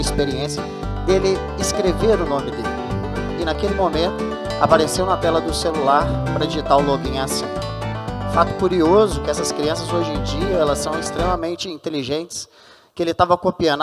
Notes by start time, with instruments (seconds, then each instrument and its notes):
Already playing: upright bass G1, steel-string acoustic guitar G2
0.05 steel-string acoustic guitar D3 G3 B3 G4, five-string banjo G3 B3 D4, mandolin G5
0.18 mandolin G5
0.31 upright bass D2, steel-string acoustic guitar D3
0.57 steel-string acoustic guitar D3 G3 B3 G4, five-string banjo G3 B3 D4
0.83 upright bass G1, steel-string acoustic guitar G2, five-string banjo G3
0.96 five-string banjo B3
1.08 steel-string acoustic guitar D3 G3 B3 G4, five-string banjo G3, mandolin B3 G4 D5 G5
1.22 five-string banjo D4, resonator guitar played with a steel bar C5
1.34 upright bass D2, steel-string acoustic guitar D3, five-string banjo G4, resonator guitar played with a steel bar B4
1.48 five-string banjo G3, resonator guitar played with a steel bar C5
1.60 steel-string acoustic guitar D3 G3 B3 G4, mandolin B3 G4 D5 G5, five-string banjo D4, resonator guitar played with a steel bar D5
1.74 steel-string acoustic guitar B3 G4, five-string banjo G4, resonator guitar played with a steel bar D#5
1.87 upright bass G1, steel-string acoustic guitar G2, five-string banjo B3, resonator guitar played with a steel bar D5
2.00 five-string banjo G3, resonator guitar played with a steel bar C5
2.12 steel-string acoustic guitar D3 G3 B3 G4, mandolin B3 G4 D5 G5, five-string banjo D4, resonator guitar played with a steel bar B4
2.25 steel-string acoustic guitar B3 G4, five-string banjo G4, resonator guitar played with a steel bar A4
2.38 upright bass D2, steel-string acoustic guitar D3, five-string banjo G3, resonator guitar played with a steel bar B4
2.52 five-string banjo G4, resonator guitar played with a steel bar A4
2.64 steel-string acoustic guitar D3 G3 B3 G4, mandolin B3 G4 D5 G5, five-string banjo D4, resonator guitar played with a steel bar G4
2.78 five-string banjo G3, resonator guitar played with a steel bar F#4
2.90 upright bass G1, steel-string acoustic guitar G2, five-string banjo D4, resonator guitar played with a steel bar G4
3.03 five-string banjo B3, resonator guitar played with a steel bar A4
3.15 steel-string acoustic guitar D3 G3 B3 G4, five-string banjo G3, mandolin B3 G4 D5 G5, resonator guitar played with a steel bar B4
3.29 five-string banjo D4, resonator guitar played with a steel bar B4
3.41 upright bass D2, steel-string acoustic guitar D3, five-string banjo G3
3.55 five-string banjo D4
3.67 steel-string acoustic guitar D3 G3 B3 G4, mandolin B3 G4 D5 G5, five-string banjo G4
3.81 five-string banjo D4
3.93 upright bass D2, steel-string acoustic guitar D3, five-string banjo A3
4.06 five-string banjo D4, resonator guitar played with a steel bar C5
4.18 steel-string acoustic guitar D3 A3 D4 F#4, mandolin A3 F#4 D5 A5, five-string banjo A3
4.31 five-string banjo D4, steel-string acoustic guitar D4 F#4, resonator guitar played with a steel bar D5
4.45 upright bass A1, steel-string acoustic guitar A2, five-string banjo G3
4.50 five-string banjo A3
4.58 five-string banjo D4
4.69 steel-string acoustic guitar D3 A3 D4 F#4, mandolin A3 F#4 D5 A5, five-string banjo D4, resonator guitar played with a steel bar A#4
4.83 five-string banjo D4, steel-string acoustic guitar D4 F#4, resonator guitar played with a steel bar B4
4.96 upright bass G1, steel-string acoustic guitar G2, five-string banjo B3
5.10 five-string banjo G3, resonator guitar played with a steel bar D5
5.21 steel-string acoustic guitar D3 G3 B3 G4, mandolin B3 G4 D5 G5, five-string banjo D4
5.36 steel-string acoustic guitar B3 G4, five-string banjo G4
5.48 upright bass D2, steel-string acoustic guitar D3, five-string banjo G3
5.62 five-string banjo G4, resonator guitar played with a steel bar C#5
5.74 steel-string acoustic guitar D3 G3 B3 G4, mandolin B3 G4 D5 G5, five-string banjo D4
5.87 five-string banjo G3, resonator guitar played with a steel bar D5
6.01 upright bass C2, steel-string acoustic guitar C3, five-string banjo G3
6.14 five-string banjo C4
6.26 steel-string acoustic guitar E3 G3 C4 E4, five-string banjo G3, mandolin C4 E4 C5 G5, resonator guitar played with a steel bar A#4
6.40 five-string banjo E4, resonator guitar played with a steel bar C5
6.53 upright bass G1, steel-string acoustic guitar G2, five-string banjo G4
6.66 five-string banjo G3, resonator guitar played with a steel bar E5
6.78 steel-string acoustic guitar E3 G3 C4 E4, mandolin C4 E4 C5 G5, five-string banjo E4
6.92 five-string banjo G4
7.04 upright bass D2, steel-string acoustic guitar D3, five-string banjo D4
7.17 resonator guitar played with a steel bar C5
7.30 steel-string acoustic guitar D3 A3 D4 F#4, mandolin A3 F#4 D5 A5, five-string banjo D4
7.43 five-string banjo D4, steel-string acoustic guitar D4 F#4, resonator guitar played with a steel bar D5
7.56 upright bass A1, steel-string acoustic guitar B2, five-string banjo G3
7.62 five-string banjo A3
7.69 five-string banjo D4
7.81 steel-string acoustic guitar A2, mandolin A3 F#4 D5 A5, five-string banjo D4, resonator guitar played with a steel bar A#4
7.95 five-string banjo A3, resonator guitar played with a steel bar B4
8.08 upright bass G1, steel-string acoustic guitar G2, five-string banjo B3
8.21 five-string banjo G3, resonator guitar played with a steel bar D5
8.32 steel-string acoustic guitar D3 G3 B3 G4, mandolin B3 G4 D5 G5, five-string banjo D4
8.47 five-string banjo G4
8.59 upright bass D2, steel-string acoustic guitar B2, five-string banjo G3
8.72 five-string banjo G4
8.84 steel-string acoustic guitar C3, mandolin B3 G4 D5 G5, five-string banjo D4
8.98 five-string banjo G3
9.11 upright bass D2, steel-string acoustic guitar D3, five-string banjo A3
9.25 five-string banjo D4
9.36 steel-string acoustic guitar D3 A3 D4 F#4, mandolin A3 F#4 D5 A5, five-string banjo D4
9.50 five-string banjo A3, steel-string acoustic guitar D4 F#4
9.63 upright bass A1, steel-string acoustic guitar B2, five-string banjo D4, resonator guitar played with a steel bar D5
9.76 five-string banjo D4, resonator guitar played with a steel bar F#4
9.88 steel-string acoustic guitar A2, mandolin A3 F#4 D5 A5, five-string banjo A3, resonator guitar played with a steel bar A4
10.01 five-string banjo D4, resonator guitar played with a steel bar D5
10.15 upright bass G1, steel-string acoustic guitar G2, five-string banjo G3, resonator guitar played with a steel bar B4
10.28 five-string banjo D4, resonator guitar played with a steel bar C5
10.40 steel-string acoustic guitar D3 G3 B3 G4, mandolin B3 G4 D5 G5, five-string banjo G4, resonator guitar played with a steel bar D5
10.54 five-string banjo G3, resonator guitar played with a steel bar D#5
10.67 upright bass D2, steel-string acoustic guitar D3, five-string banjo G4, resonator guitar played with a steel bar D5
10.80 five-string banjo D4
10.92 steel-string acoustic guitar D3 G3 B3 G4, five-string banjo G3, mandolin B3 G4 D5 G5
11.06 five-string banjo G4
11.18 upright bass G1, steel-string acoustic guitar G2 B2 D3 G3 B3 G4, five-string banjo G3 B3, mandolin B3 G4 D5 G5, resonator guitar played with a steel bar D5
11.23 five-string banjo D4 G4